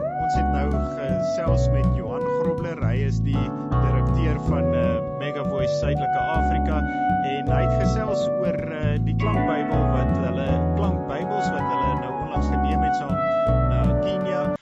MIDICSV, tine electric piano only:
0, 0, Header, 1, 2, 480
1, 0, Start_track
1, 0, Tempo, 750000
1, 938, Time_signature, 4, 2, 24, 8
1, 9317, End_track
2, 0, Start_track
2, 0, Title_t, "Tine electric piano"
2, 0, Program_c, 0, 4
2, 0, Control_c, 0, 64, 127
2, 0, Note_on_c, 0, 49, 62
2, 0, Note_on_c, 0, 50, 68
2, 0, Note_on_c, 0, 56, 65
2, 0, Note_on_c, 0, 59, 65
2, 0, Note_on_c, 0, 66, 73
2, 211, Note_on_c, 0, 62, 66
2, 214, Note_off_c, 0, 56, 0
2, 214, Note_on_c, 0, 56, 62
2, 219, Note_off_c, 0, 59, 0
2, 219, Note_on_c, 0, 59, 64
2, 224, Note_on_c, 0, 61, 61
2, 228, Note_off_c, 0, 66, 0
2, 228, Note_on_c, 0, 66, 72
2, 897, Note_off_c, 0, 62, 0
2, 898, Note_off_c, 0, 56, 0
2, 900, Note_off_c, 0, 59, 0
2, 903, Note_off_c, 0, 61, 0
2, 905, Note_off_c, 0, 66, 0
2, 929, Note_off_c, 0, 50, 0
2, 929, Note_on_c, 0, 50, 66
2, 933, Note_on_c, 0, 57, 65
2, 939, Note_on_c, 0, 59, 65
2, 942, Note_on_c, 0, 61, 60
2, 945, Control_c, 0, 64, 0
2, 946, Note_on_c, 0, 66, 77
2, 948, Note_off_c, 0, 49, 0
2, 1042, Control_c, 0, 64, 127
2, 1843, Note_off_c, 0, 50, 0
2, 1845, Note_off_c, 0, 57, 0
2, 1848, Note_off_c, 0, 59, 0
2, 1849, Note_off_c, 0, 61, 0
2, 1852, Note_off_c, 0, 66, 0
2, 2129, Note_on_c, 0, 50, 83
2, 2134, Note_on_c, 0, 57, 71
2, 2139, Note_on_c, 0, 59, 74
2, 2143, Note_on_c, 0, 61, 76
2, 2147, Note_on_c, 0, 69, 89
2, 2367, Note_off_c, 0, 57, 0
2, 2370, Note_on_c, 0, 51, 88
2, 2371, Note_off_c, 0, 59, 0
2, 2373, Note_off_c, 0, 50, 0
2, 2374, Note_off_c, 0, 61, 0
2, 2375, Note_on_c, 0, 57, 81
2, 2379, Note_on_c, 0, 59, 78
2, 2382, Note_off_c, 0, 69, 0
2, 2382, Note_on_c, 0, 61, 77
2, 2385, Control_c, 0, 64, 0
2, 2387, Note_on_c, 0, 66, 100
2, 2513, Control_c, 0, 64, 127
2, 2829, Note_off_c, 0, 51, 0
2, 2831, Note_off_c, 0, 57, 0
2, 2833, Note_off_c, 0, 59, 0
2, 2834, Note_off_c, 0, 61, 0
2, 2837, Note_off_c, 0, 66, 0
2, 2852, Note_on_c, 0, 50, 73
2, 2855, Note_on_c, 0, 56, 64
2, 2859, Note_on_c, 0, 59, 63
2, 2865, Note_on_c, 0, 49, 60
2, 2866, Control_c, 0, 64, 0
2, 2870, Note_on_c, 0, 65, 62
2, 2910, Note_on_c, 0, 66, 81
2, 2913, Note_off_c, 0, 65, 0
2, 2975, Control_c, 0, 64, 127
2, 3764, Note_off_c, 0, 50, 0
2, 3766, Note_off_c, 0, 56, 0
2, 3768, Note_off_c, 0, 59, 0
2, 3771, Note_off_c, 0, 49, 0
2, 3793, Note_off_c, 0, 66, 0
2, 4052, Note_on_c, 0, 62, 68
2, 4057, Note_on_c, 0, 56, 62
2, 4062, Note_on_c, 0, 59, 62
2, 4066, Note_on_c, 0, 61, 69
2, 4071, Note_on_c, 0, 66, 77
2, 4737, Note_off_c, 0, 62, 0
2, 4739, Note_off_c, 0, 56, 0
2, 4742, Note_off_c, 0, 59, 0
2, 4744, Note_off_c, 0, 61, 0
2, 4746, Note_off_c, 0, 66, 0
2, 4773, Note_on_c, 0, 50, 70
2, 4776, Note_on_c, 0, 57, 65
2, 4782, Note_on_c, 0, 59, 68
2, 4786, Note_on_c, 0, 49, 65
2, 4787, Control_c, 0, 64, 0
2, 4791, Note_on_c, 0, 66, 75
2, 4890, Control_c, 0, 64, 127
2, 5685, Note_off_c, 0, 50, 0
2, 5687, Note_off_c, 0, 57, 0
2, 5689, Note_off_c, 0, 59, 0
2, 5691, Note_off_c, 0, 49, 0
2, 5694, Note_off_c, 0, 66, 0
2, 5974, Note_on_c, 0, 50, 81
2, 5980, Note_on_c, 0, 57, 77
2, 5982, Note_on_c, 0, 59, 77
2, 5988, Note_on_c, 0, 61, 75
2, 5992, Note_on_c, 0, 66, 91
2, 6207, Note_off_c, 0, 57, 0
2, 6210, Note_on_c, 0, 51, 84
2, 6212, Note_off_c, 0, 59, 0
2, 6215, Note_on_c, 0, 57, 86
2, 6216, Note_off_c, 0, 50, 0
2, 6216, Note_off_c, 0, 61, 0
2, 6219, Note_on_c, 0, 59, 79
2, 6223, Note_on_c, 0, 61, 78
2, 6225, Note_off_c, 0, 66, 0
2, 6225, Control_c, 0, 64, 0
2, 6229, Note_on_c, 0, 65, 78
2, 6270, Note_on_c, 0, 66, 96
2, 6273, Note_off_c, 0, 65, 0
2, 6354, Control_c, 0, 64, 127
2, 6669, Note_off_c, 0, 51, 0
2, 6671, Note_off_c, 0, 57, 0
2, 6673, Note_off_c, 0, 59, 0
2, 6675, Note_off_c, 0, 61, 0
2, 6693, Note_on_c, 0, 50, 83
2, 6699, Note_off_c, 0, 66, 0
2, 6700, Note_on_c, 0, 56, 74
2, 6703, Note_on_c, 0, 59, 80
2, 6706, Control_c, 0, 64, 0
2, 6706, Note_on_c, 0, 61, 79
2, 6712, Note_on_c, 0, 66, 89
2, 6836, Control_c, 0, 64, 127
2, 7605, Note_off_c, 0, 50, 0
2, 7608, Note_off_c, 0, 56, 0
2, 7610, Note_off_c, 0, 59, 0
2, 7611, Note_off_c, 0, 61, 0
2, 7614, Note_off_c, 0, 66, 0
2, 7892, Note_on_c, 0, 62, 66
2, 7896, Note_on_c, 0, 56, 65
2, 7901, Note_on_c, 0, 59, 62
2, 7906, Note_on_c, 0, 61, 63
2, 7910, Note_on_c, 0, 66, 78
2, 8577, Note_off_c, 0, 62, 0
2, 8579, Note_off_c, 0, 56, 0
2, 8581, Note_off_c, 0, 59, 0
2, 8584, Note_off_c, 0, 61, 0
2, 8586, Note_off_c, 0, 66, 0
2, 8611, Note_on_c, 0, 50, 71
2, 8617, Note_on_c, 0, 57, 61
2, 8621, Note_on_c, 0, 59, 63
2, 8624, Note_on_c, 0, 62, 61
2, 8626, Control_c, 0, 64, 0
2, 8630, Note_on_c, 0, 66, 80
2, 8742, Control_c, 0, 64, 127
2, 9317, Note_off_c, 0, 50, 0
2, 9317, Note_off_c, 0, 57, 0
2, 9317, Note_off_c, 0, 59, 0
2, 9317, Note_off_c, 0, 62, 0
2, 9317, Note_off_c, 0, 66, 0
2, 9317, End_track
0, 0, End_of_file